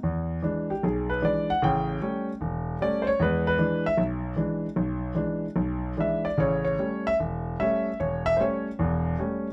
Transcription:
X:1
M:4/4
L:1/8
Q:"Swing" 1/4=151
K:A
V:1 name="Grand piano"
z3 =G ^G B d f | =g3 z3 d [=c^c] | B B2 e z4 | z6 e d |
c c2 e z2 e2 | c e [=c^c] z4 z |]
V:2 name="Grand piano" clef=bass
E,,2 [E,G,D] z B,,,2 [E,G,D] z | [A,,,C,]2 [=G,A,C] z E,,,2 [G,A,C] z | [E,,G,]2 [E,G,D] z B,,,2 [E,G,D] z | B,,,2 [E,G,D] z B,,,2 [E,G,D] z |
[A,,,C,]2 [=G,A,C] z E,,,2 [G,A,C] z | E,,,2 [=G,A,C] z [E,,,E,,]2 [G,A,C] z |]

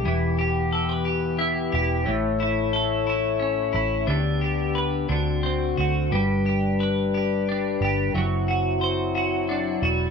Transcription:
X:1
M:6/8
L:1/16
Q:3/8=59
K:G
V:1 name="Clean electric guitar"
E,2 G2 A B G2 E2 G2 | A,,2 E2 A2 E2 ^C2 E2 | D,2 G2 B2 D,2 C2 F2 | G,2 G2 B2 G2 D2 G2 |
F,2 F2 c2 F2 D2 F2 |]
V:2 name="Brass ensemble"
[E,B,G]12 | [A,E^c]12 | [B,DG]6 [D,CF]6 | [G,DB]12 |
[F,CE]12 |]
V:3 name="Fingered electric bass" clef=bass
E,,,8- E,,,2 E,,,2 | A,,,8- A,,,2 A,,,2 | D,,6 D,,4 D,,2 | G,,,8- G,,,2 G,,,2 |
F,,,8- F,,,2 E,,,2 |]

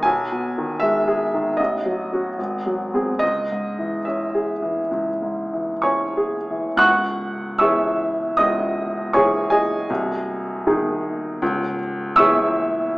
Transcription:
X:1
M:4/4
L:1/8
Q:1/4=76
K:C#m
V:1 name="Upright piano"
g2 e2 d4 | d2 e4 [cgc']2 | [fc'f']2 [ec'e']2 [dd']2 [cgc'] [Gdg]- | [Gdg]4- [Gdg] z [ec'e']2 |]
V:2 name="Upright piano" clef=bass
(3B,,, B,, D, (3G, G D, (3A,,, F, [CF] (3G,,, F, [^B,G] | (3C,, G,, E, (3C G E, (3C,, G,, E, (3C G E, | [C,,,C,,]2 [E,CG]2 [C,,,C,,]2 [E,CG]2 | [^B,,,,^B,,,]2 [D,DG]2 [C,,,C,,]2 [E,CG]2 |]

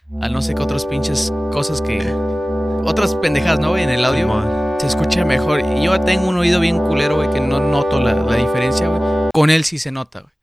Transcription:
X:1
M:4/4
L:1/8
Q:1/4=78
K:G
V:1 name="Clarinet"
z B2 B2 B2 B | c c2 c2 c2 c | z B2 B2 B2 B |]
V:2 name="Alto saxophone"
z G2 G2 G2 G | F F2 F2 F2 F | z G2 G2 G2 G |]
V:3 name="Tenor saxophone"
z D2 D2 D2 D | D D2 D2 D2 D | z D2 D2 D2 D |]
V:4 name="Bass clarinet" clef=bass
D,,2 D,,2 D,,2 D,,2 | D,,2 D,,2 D,,2 D,,2 | D,,2 D,,2 D,,2 D,,2 |]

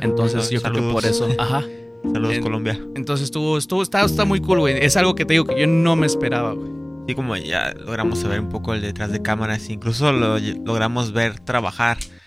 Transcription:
X:1
M:4/4
L:1/8
Q:1/4=60
K:Fm
V:1 name="Felt piano"
B2 B4- B z | z d2 c B4 | F6 z2 |]
V:2 name="Felt piano"
B,,2 B,2 [B,=D]4 | E,,2 G,2 [DE]4 | F,,2 A,2 [CE]4 |]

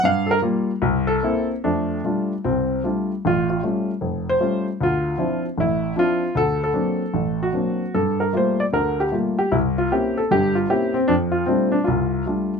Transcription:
X:1
M:4/4
L:1/8
Q:"Swing" 1/4=153
K:F
V:1 name="Grand piano"
f [AB] z3 A2 z | D3 z C2 z2 | ^E E4 ^B2 z | F3 z E2 F2 |
A A4 ^F3 | A B c d B G z G | E F G A G F G C | D F C D F4 |]
V:2 name="Grand piano"
G,,2 [G,B,F] z C,,2 [B,CE] z | [F,,A,]2 [G,A,DF] z C,,2 [G,A,DF] z | A,,,2 [G,A,^C^E] z ^E,,,2 [G,A,CE] z | D,,2 [F,CDE] z A,,,2 [F,CDE] z |
D,,2 [^F,B,CD] z A,,,2 [F,B,CD] z | G,,2 [G,A,B,F] z [D,,D,]2 [G,A,B,F] z | C,,2 [B,C_DE] z [G,,,G,,]2 [B,CDE] z | F,,2 [G,A,DF] z C,,2 [G,A,DF] z |]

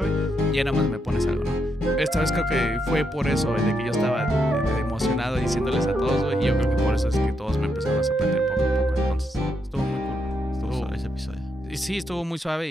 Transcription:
X:1
M:3/4
L:1/16
Q:"Swing" 1/4=169
K:Cm
V:1 name="Clarinet"
B2 A8 z2 | F2 A4 z2 c2 f2- | f8- f2 z2 | B2 d4- d3/2 d/2 e2 f2 |
=e2 d4- d z4 z | F2 G2 =B2 G2 B2 B2 | c8 z4 | A2 B2 c8- |
c8 z4 | z12 | z12 |]
V:2 name="Steel-string acoustic guitar"
[E,G,CEA]2 z2 [E,G,CEA] z3 [E,G,CEA] z3 | [F,CEA]2 z2 [F,CEA] z3 [F,CEA] z3 | [D,F,=B,DG]2 z2 [D,F,B,DG] z3 [D,F,B,DG] z3 | [E,A,EFB]2 z2 [E,A,EFB] z3 [E,A,EFB] z3 |
[D,=A,C^F=A]2 z2 [D,A,CFA] z3 [D,A,CFA] z3 | [D,F,=B,DG]2 z2 [D,F,B,DG] z3 [D,F,B,DG] z3 | [C,G,B,EG]2 z2 [C,G,B,EG] z3 [C,G,B,EG] z3 | [D,F,CDA]2 z2 [D,F,CDA] z3 [E,_G,CEA] z3 |
[C,G,B,EG]2 z2 [C,G,B,EG] z3 [D,F,=B,DG] z3 | [C,G,B,EG]12- | [C,G,B,EG]12 |]
V:3 name="Steel-string acoustic guitar"
[E,G,CEA]2 z2 [E,G,CEA] z3 [E,G,CEA] z3 | [F,CEA]2 z2 [F,CEA] z3 [F,CEA] z3 | [D,F,=B,DG]2 z2 [D,F,B,DG] z3 [D,F,B,DG] z3 | [E,A,EFB]2 z2 [E,A,EFB] z3 [E,A,EFB] z3 |
[D,=A,C^F=A]2 z2 [D,A,CFA] z3 [D,A,CFA] z3 | [D,F,=B,DG]2 z2 [D,F,B,DG] z3 [D,F,B,DG] z3 | [C,G,B,EG]2 z2 [C,G,B,EG] z3 [C,G,B,EG] z3 | [D,F,CDA]2 z2 [D,F,CDA] z3 [E,_G,CEA] z3 |
[C,G,B,EG]2 z2 [C,G,B,EG] z3 [D,F,=B,DG] z3 | [C,G,B,EG]12- | [C,G,B,EG]12 |]
V:4 name="Bass clarinet" clef=bass
z12 | z12 | z12 | F,,2 B,,4- B,,3/2 B,,/2 B,,2 D,2 |
C,2 =A,,4- A,, z4 z | D,,2 E,,2 G,,2 E,,2 G,,2 G,,2 | G,,8 z4 | z12 |
z12 | z12 | z12 |]
V:5 name="Upright bass" clef=bass
A,,,12 | F,,,12 | G,,,12 | B,,,12 |
D,,4 =B,,,4 =A,,,4 | G,,,12 | C,,12 | D,,8 A,,,4 |
C,,8 G,,,4 | C,,12- | C,,12 |]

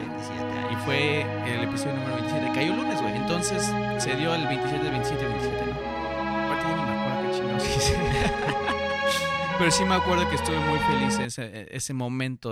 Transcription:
X:1
M:3/4
L:1/8
Q:1/4=64
K:G#m
V:1 name="Violin section"
B3 c d2 | g2 f2 g2 | e3 f g2 | c'2 b2 a2 |]
V:2 name="Violin section"
[dg]6- | [dg]6 | [cg]6- | [cg]6 |]
V:3 name="Viola section"
B,3 C D2 | G2 F2 G2 | E3 F G2 | c2 B2 A2 |]
V:4 name="Cello section"
D4 B,2 | G,2 B, D C B, | A, G,3 A,2 | G, E, F, G, A, G, |]
V:5 name="Double bass section" clef=bass
G,,,6 | B,,,6 | C,,6 | E,,6 |]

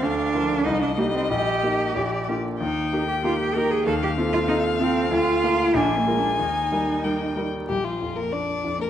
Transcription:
X:1
M:2/4
L:1/16
Q:1/4=94
K:Eb
V:1 name="Violin"
f4 e4- | e4 d2 z2 | g8 | f8- |
f4 a4- | a4 g2 z2 | [K:Bb] G F2 B d3 B |]
V:2 name="Cello"
D4 E D B, C | G6 z2 | E3 G F G B A | =A G2 F E2 C2 |
F4 (3D2 B,2 D2 | E6 z2 | [K:Bb] G, F,2 B, D3 B, |]
V:3 name="Grand piano"
D,,2 [F,FB]2 C,,2 [G,EG]2 | B,,,2 [B,EG]2 B,,,2 [B,DF]2 | E,,2 [B,EG]2 [B,EG]2 [B,EG]2 | E,,2 [CF=A]2 [CFA]2 [CFA]2 |
D,,2 [B,FB]2 B,,,2 [A,FB]2 | E,,2 [G,EB]2 [G,EB]2 [G,EB]2 | [K:Bb] B,,,2 F,,2 D2 F,,2 |]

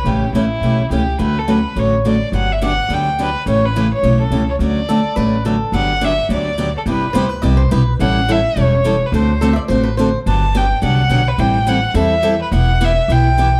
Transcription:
X:1
M:4/4
L:1/16
Q:"Swing" 1/4=212
K:D
V:1 name="Violin"
G4 E8 G4 | B2 A2 B4 c2 z2 d4 | f2 e2 f4 g2 z2 B4 | c2 B4 c4 A4 c2 |
d12 z4 | [K:G] f4 e4 d6 A2 | B4 z12 | f4 e4 ^c6 B2 |
c4 z12 | a4 g4 f6 B2 | g4 f4 e6 B2 | f4 e4 g8 |]
V:2 name="Steel-string acoustic guitar"
z16 | z16 | z16 | z16 |
z4 A4 B4 A4 | [K:G] z16 | z4 c2 B2 d2 c2 B3 z | z16 |
z4 A3/2 e/2 d2 c2 B2 c3 z | z16 | z16 | z16 |]
V:3 name="Steel-string acoustic guitar"
[C,E,A,CG]2 z2 [C,E,A,CG]2 z2 [C,E,A,CG]2 z2 [C,E,A,CG]2 z2 | [D,F,A,CF]2 z2 [D,F,A,CF]2 z2 [D,F,A,CF]2 z2 [D,F,A,CF]2 z2 | [D,F,B,DG]2 z2 [D,F,B,DG]2 z2 [D,F,B,DG]2 z2 [D,F,B,DG]2 z2 | [C,E,A,CG]2 z2 [C,E,A,CG]2 z2 [C,E,A,CG]2 z2 [C,E,A,CG]2 z2 |
[D,F,A,CF]2 z2 [D,F,A,CF]2 z2 [D,F,A,CF]2 z2 [D,F,A,CF]2 z2 | [K:G] [D,F,B,DG]2 z2 [D,F,B,DG]2 z2 [D,F,B,DG]2 z2 [D,F,B,DG]2 z2 | [C,G,B,EG]2 z2 [C,G,B,EG]2 z2 [C,G,B,EG]2 z2 [C,G,B,EG]2 z2 | [E,G,^CEA]2 z2 [E,G,CEA]2 z2 [E,G,CEA]2 z2 [E,G,CEA]2 z2 |
[D,A,CFA]2 z2 [D,A,CFA]2 z2 [D,A,CFA]2 z2 [D,A,CFA]2 z2 | [D,F,B,DG]2 z2 [D,F,B,DG]2 z2 [D,F,B,DG]2 z2 [D,F,B,DG]2 z2 | [E,G,CEA]2 z2 [E,G,CEA]2 z2 [E,G,CEA]2 z2 [E,G,CEA]2 z2 | [E,B,EG]2 z2 [E,B,EG]2 z2 [E,B,EG]2 z2 [E,B,EG]2 z2 |]
V:4 name="Upright bass" clef=bass
A,,,4 A,,,4 B,,,4 C,,4 | D,,8 A,,,8 | G,,,8 D,,8 | A,,,8 B,,,4 C,,4 |
D,,8 A,,,8 | [K:G] G,,,8 D,,8 | G,,,4 D,,4 C,,4 B,,,4 | A,,,8 E,,,8 |
D,,8 A,,,8 | G,,,8 C,,4 B,,,4 | A,,,8 E,,8 | E,,,8 B,,,8 |]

